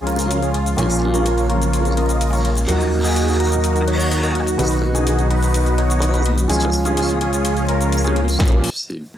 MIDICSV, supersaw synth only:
0, 0, Header, 1, 2, 480
1, 0, Start_track
1, 0, Tempo, 476190
1, 787, Time_signature, 4, 2, 24, 8
1, 8773, End_track
2, 0, Start_track
2, 0, Title_t, "Supersaw synth"
2, 0, Program_c, 0, 81
2, 67, Note_on_c, 0, 61, 93
2, 67, Note_on_c, 0, 65, 82
2, 67, Note_on_c, 0, 70, 102
2, 398, Note_off_c, 0, 61, 0
2, 398, Note_off_c, 0, 65, 0
2, 398, Note_off_c, 0, 70, 0
2, 427, Note_on_c, 0, 61, 78
2, 427, Note_on_c, 0, 65, 69
2, 427, Note_on_c, 0, 68, 87
2, 586, Note_off_c, 0, 61, 0
2, 586, Note_off_c, 0, 65, 0
2, 586, Note_off_c, 0, 68, 0
2, 787, Note_on_c, 0, 65, 83
2, 787, Note_on_c, 0, 70, 74
2, 787, Note_on_c, 0, 73, 90
2, 946, Note_off_c, 0, 65, 0
2, 946, Note_off_c, 0, 70, 0
2, 946, Note_off_c, 0, 73, 0
2, 1147, Note_on_c, 0, 73, 105
2, 1148, Note_on_c, 0, 65, 96
2, 1148, Note_on_c, 0, 70, 89
2, 1478, Note_off_c, 0, 73, 0
2, 1479, Note_off_c, 0, 65, 0
2, 1479, Note_off_c, 0, 70, 0
2, 1506, Note_on_c, 0, 65, 89
2, 1506, Note_on_c, 0, 70, 82
2, 1506, Note_on_c, 0, 73, 94
2, 1958, Note_off_c, 0, 65, 0
2, 1958, Note_off_c, 0, 70, 0
2, 1958, Note_off_c, 0, 73, 0
2, 1986, Note_on_c, 0, 65, 92
2, 1986, Note_on_c, 0, 70, 86
2, 1986, Note_on_c, 0, 75, 100
2, 2318, Note_off_c, 0, 65, 0
2, 2318, Note_off_c, 0, 70, 0
2, 2318, Note_off_c, 0, 75, 0
2, 2346, Note_on_c, 0, 65, 79
2, 2346, Note_on_c, 0, 70, 72
2, 2346, Note_on_c, 0, 73, 83
2, 2506, Note_off_c, 0, 65, 0
2, 2506, Note_off_c, 0, 70, 0
2, 2506, Note_off_c, 0, 73, 0
2, 2706, Note_on_c, 0, 63, 81
2, 2706, Note_on_c, 0, 66, 75
2, 2706, Note_on_c, 0, 70, 89
2, 2866, Note_off_c, 0, 63, 0
2, 2866, Note_off_c, 0, 66, 0
2, 2866, Note_off_c, 0, 70, 0
2, 3066, Note_on_c, 0, 68, 105
2, 3067, Note_on_c, 0, 63, 98
2, 3067, Note_on_c, 0, 66, 86
2, 3398, Note_off_c, 0, 63, 0
2, 3398, Note_off_c, 0, 66, 0
2, 3398, Note_off_c, 0, 68, 0
2, 3425, Note_on_c, 0, 63, 87
2, 3426, Note_on_c, 0, 66, 79
2, 3426, Note_on_c, 0, 70, 97
2, 3877, Note_off_c, 0, 63, 0
2, 3878, Note_off_c, 0, 66, 0
2, 3878, Note_off_c, 0, 70, 0
2, 3907, Note_on_c, 0, 63, 90
2, 3907, Note_on_c, 0, 66, 84
2, 3907, Note_on_c, 0, 73, 99
2, 4238, Note_off_c, 0, 63, 0
2, 4238, Note_off_c, 0, 66, 0
2, 4238, Note_off_c, 0, 73, 0
2, 4267, Note_on_c, 0, 63, 79
2, 4267, Note_on_c, 0, 66, 70
2, 4267, Note_on_c, 0, 70, 84
2, 4426, Note_off_c, 0, 63, 0
2, 4426, Note_off_c, 0, 66, 0
2, 4426, Note_off_c, 0, 70, 0
2, 4627, Note_on_c, 0, 63, 83
2, 4627, Note_on_c, 0, 66, 73
2, 4627, Note_on_c, 0, 71, 91
2, 4786, Note_off_c, 0, 63, 0
2, 4786, Note_off_c, 0, 66, 0
2, 4786, Note_off_c, 0, 71, 0
2, 4986, Note_on_c, 0, 63, 96
2, 4986, Note_on_c, 0, 66, 86
2, 4987, Note_on_c, 0, 68, 106
2, 5318, Note_off_c, 0, 63, 0
2, 5318, Note_off_c, 0, 66, 0
2, 5318, Note_off_c, 0, 68, 0
2, 5346, Note_on_c, 0, 66, 81
2, 5347, Note_on_c, 0, 63, 90
2, 5347, Note_on_c, 0, 71, 100
2, 5798, Note_off_c, 0, 63, 0
2, 5798, Note_off_c, 0, 66, 0
2, 5798, Note_off_c, 0, 71, 0
2, 5826, Note_on_c, 0, 63, 92
2, 5826, Note_on_c, 0, 66, 83
2, 5826, Note_on_c, 0, 73, 99
2, 6158, Note_off_c, 0, 63, 0
2, 6158, Note_off_c, 0, 66, 0
2, 6158, Note_off_c, 0, 73, 0
2, 6186, Note_on_c, 0, 63, 75
2, 6187, Note_on_c, 0, 66, 70
2, 6187, Note_on_c, 0, 71, 86
2, 6346, Note_off_c, 0, 63, 0
2, 6346, Note_off_c, 0, 66, 0
2, 6346, Note_off_c, 0, 71, 0
2, 6547, Note_on_c, 0, 61, 83
2, 6547, Note_on_c, 0, 65, 76
2, 6547, Note_on_c, 0, 68, 90
2, 6706, Note_off_c, 0, 61, 0
2, 6706, Note_off_c, 0, 65, 0
2, 6706, Note_off_c, 0, 68, 0
2, 6907, Note_on_c, 0, 61, 96
2, 6907, Note_on_c, 0, 65, 90
2, 6908, Note_on_c, 0, 68, 106
2, 7238, Note_off_c, 0, 61, 0
2, 7238, Note_off_c, 0, 65, 0
2, 7239, Note_off_c, 0, 68, 0
2, 7268, Note_on_c, 0, 61, 89
2, 7268, Note_on_c, 0, 65, 79
2, 7268, Note_on_c, 0, 68, 97
2, 7719, Note_off_c, 0, 61, 0
2, 7719, Note_off_c, 0, 65, 0
2, 7719, Note_off_c, 0, 68, 0
2, 7748, Note_on_c, 0, 61, 93
2, 7748, Note_on_c, 0, 65, 87
2, 7748, Note_on_c, 0, 70, 101
2, 8079, Note_off_c, 0, 61, 0
2, 8079, Note_off_c, 0, 65, 0
2, 8079, Note_off_c, 0, 70, 0
2, 8107, Note_on_c, 0, 61, 77
2, 8107, Note_on_c, 0, 65, 71
2, 8107, Note_on_c, 0, 68, 85
2, 8266, Note_off_c, 0, 61, 0
2, 8266, Note_off_c, 0, 65, 0
2, 8266, Note_off_c, 0, 68, 0
2, 8466, Note_on_c, 0, 65, 75
2, 8466, Note_on_c, 0, 70, 90
2, 8467, Note_on_c, 0, 61, 80
2, 8626, Note_off_c, 0, 61, 0
2, 8626, Note_off_c, 0, 65, 0
2, 8626, Note_off_c, 0, 70, 0
2, 8773, End_track
0, 0, End_of_file